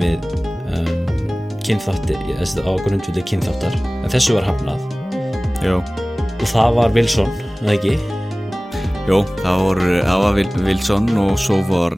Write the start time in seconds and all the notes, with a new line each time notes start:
Already playing: G#3
0.01 G#1 C4 G#4, kick, closed hi-hat
0.06 D#4
0.22 A#4, closed hi-hat
0.30 G#1, kick, closed hi-hat
0.37 closed hi-hat
0.44 G#4
0.54 C3
0.65 G#1
0.76 closed hi-hat
0.86 C5, snare
1.08 G#2 A#4, kick
1.18 closed hi-hat
1.27 G#3 C4 G#4
1.31 D#4
1.50 F4, closed hi-hat
1.67 G3
1.71 A#3 G4, closed hi-hat
1.76 D4
1.93 G1 G#4, closed hi-hat
2.03 G1, kick, closed hi-hat
2.14 G4
2.46 closed hi-hat
2.57 A#4, closed hi-hat
2.78 G#4, closed hi-hat
2.89 closed hi-hat
2.99 G4
3.20 F4
3.37 G3
3.41 C2 C4 G4 C5 D#5 C6, kick, closed hi-hat, crash
3.46 D#4
3.63 C3 G#4, closed hi-hat
3.70 C2, kick, closed hi-hat
3.77 closed hi-hat
3.84 G4
4.16 closed hi-hat
4.27 D#3 A#4 F5, snare
4.37 C2
4.48 C3 G#4 D#5, kick
4.59 closed hi-hat
4.69 G4
4.90 D#4, closed hi-hat
5.01 G3
5.12 C4, closed hi-hat
5.17 C3
5.33 A#1 G#4, closed hi-hat
5.44 C2, kick, closed hi-hat
5.55 G4 F5
5.86 D#2, closed hi-hat
5.97 A#4, closed hi-hat
6.18 A#1 G#4, kick, closed hi-hat
6.29 closed hi-hat
6.39 G4, snare
6.61 G2 F4, kick, closed hi-hat
6.78 G#3
6.82 G#1 C4 G#4, kick, closed hi-hat
6.87 D#4
7.03 A#4, closed hi-hat
7.11 G#1, kick, closed hi-hat
7.18 closed hi-hat
7.25 G#4
7.35 C3
7.46 G#1
7.57 closed hi-hat
7.67 C5 D#5, snare
7.89 G#2 A#4 D5, kick
7.99 closed hi-hat
8.08 G#3 C4 G#4
8.12 D#4
8.31 F4, closed hi-hat
8.48 G3
8.52 A#3 G4 A#4 D5 G5 D6, closed hi-hat
8.57 D4
8.73 G1 G#4, closed hi-hat
8.84 G1, kick, closed hi-hat
8.95 G4 C5
9.27 closed hi-hat
9.37 A#4, closed hi-hat
9.59 G#4, closed hi-hat
9.69 closed hi-hat
9.80 G4, snare
10.01 G2 F4 A#4, kick, closed hi-hat
10.18 G3
10.22 C2 C4 C5 D#5 D#6, kick, closed hi-hat
10.27 D#4
10.44 C3 G#4, closed hi-hat
10.51 C2, kick, closed hi-hat
10.58 closed hi-hat
10.65 G4
10.97 closed hi-hat
11.08 D#3 A#4 F5, snare
11.18 C2
11.29 C3 G#4 D#5, kick
11.40 closed hi-hat
11.50 G4
11.71 D#4, closed hi-hat